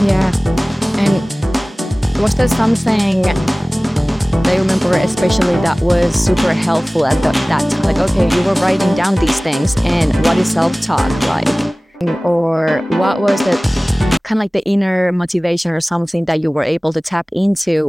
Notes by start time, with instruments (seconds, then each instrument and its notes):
0.09 picked electric bass E1, reed electric piano D3, kick, ride, shaker
0.21 reed electric piano A3, snare
0.33 picked electric bass E1, kick, ride, shaker
0.45 reed electric piano E3, synth stab E3 G3 A3 D4 F#4, kick, shaker
0.58 snare, ride, shaker
0.70 snare
0.81 reed electric piano A3, snare, open hi-hat, shaker
0.94 snare, shaker
1.06 reed electric piano D3, synth stab E3 G3 A3 D4 F#4, ride, shaker
1.18 reed electric piano A3
1.30 reed electric piano D3, ride, shaker
1.42 synth stab E3 G3 A3 D4 F#4, kick, shaker
1.54 snare, ride, shaker
1.79 synth stab E3 G3 A3 D4 F#4, ride, shaker
1.91 kick, shaker
2.03 picked electric bass E1, kick, ride, shaker
2.15 snare
2.27 picked electric bass E1, kick, ride, shaker
2.39 synth stab E3 G3 A3 D4 F#4, kick, shaker
2.51 reed electric piano E3, snare, ride, shaker
2.63 snare
2.75 ride, shaker
2.88 reed electric piano G3, snare, shaker
2.99 ride, shaker
3.12 ride
3.24 synth stab E3 G3 A3 D4 F#4, reed electric piano G3, kick, ride, shaker
3.36 picked electric bass G1, reed electric piano E3, snare, shaker
3.48 snare, ride, shaker
3.60 picked electric bass E1
3.72 reed electric piano A3, ride, shaker
3.84 snare, shaker
3.96 picked electric bass E1, reed electric piano D3, kick, ride, shaker
4.08 reed electric piano A3, snare
4.21 picked electric bass E1, kick, ride, shaker
4.33 synth stab E3 G3 A3 D4 F#4, reed electric piano E3, kick, shaker
4.45 snare, ride, shaker
4.57 snare
4.69 reed electric piano A3, snare, open hi-hat, shaker
4.81 snare, shaker
4.93 reed electric piano D3, synth stab E3 G3 A3 D4 F#4, ride, shaker
5.05 reed electric piano A3
5.17 synth stab E3 G3 A3 D4 F#4, reed electric piano A3, ride, shaker
5.29 synth stab E3 G3 A3 D4 F#4, reed electric piano A3, kick, shaker
5.41 picked electric bass B1, snare, ride, shaker
5.54 picked electric bass B1, synth stab E3 G3 A3 D4 F#4, reed electric piano G3
5.66 picked electric bass G1, ride, shaker
5.78 kick, shaker
5.90 picked electric bass A1, kick, ride, shaker
6.02 snare
6.14 picked electric bass A1, kick, ride, shaker
6.26 synth stab A3 C4 D4 G4 B4, kick, shaker
6.38 reed electric piano A3, snare, clap, ride, shaker
6.51 snare
6.62 ride, shaker
6.75 reed electric piano C4, snare, shaker
6.87 ride, shaker
6.99 ride
7.11 synth stab A3 C4 D4 G4 B4, reed electric piano C4, kick, ride, shaker
7.23 picked electric bass C2, reed electric piano A3, snare, shaker
7.35 snare, clap, ride, shaker
7.47 picked electric bass A1
7.59 reed electric piano D4, ride, shaker
7.71 snare, shaker
7.83 picked electric bass A1, reed electric piano G3, kick, ride, shaker
7.95 reed electric piano D4, snare
8.07 picked electric bass A1, kick, ride, shaker
8.19 reed electric piano A3, synth stab A3 C4 D4 G4 B4, kick, shaker
8.32 snare, clap, ride, shaker
8.44 snare
8.56 reed electric piano D4, snare, open hi-hat, shaker
8.68 snare, shaker
8.80 reed electric piano G3, synth stab A3 C4 D4 G4 B4, ride, shaker
8.92 reed electric piano D4
9.04 reed electric piano G3, ride, shaker
9.17 synth stab A3 C4 D4 G4 B4, kick, shaker
9.28 snare, clap, ride, shaker
9.53 synth stab A3 C4 D4 G4 B4, ride, shaker
9.65 kick, shaker
9.77 picked electric bass A1, kick, ride, shaker
9.89 snare
10.01 picked electric bass A1, kick, ride, shaker
10.13 synth stab A3 C4 D4 G4 B4, kick, shaker
10.25 reed electric piano A3, snare, clap, ride, shaker
10.38 snare
10.50 ride, shaker
10.62 reed electric piano C4, snare, shaker
10.74 ride, shaker
10.86 ride
10.98 synth stab A3 C4 D4 G4 B4, reed electric piano C4, kick, ride, shaker
11.10 picked electric bass C2, reed electric piano A3, snare, shaker
11.22 snare, clap, ride, shaker
11.34 picked electric bass A1
11.46 reed electric piano D4, snare, ride, shaker
11.59 snare, shaker
12.07 synth stab A3 C4 D4 G4 B4
12.67 synth stab A3 C4 D4 G4 B4
12.92 synth stab A3 C4 D4 G4 B4
13.04 synth stab A3 C4 D4 G4 B4
13.28 synth stab A3 C4 D4 G4 B4, snare
13.40 snare
13.52 snare
13.64 picked electric bass E1, kick, crash, ride, impact, shaker
13.76 snare
13.88 picked electric bass E1, kick, ride, shaker
14.00 synth stab E3 G3 A3 D4 F#4, kick, shaker
14.12 reed electric piano E3, snare, clap, ride, shaker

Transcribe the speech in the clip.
yeah and was there something that you remember especially that was super helpful at the, that time. Like okay you were writing down these things and what is self-talk like? Or what was the kind of like the inner motivation or something that you were able to tap into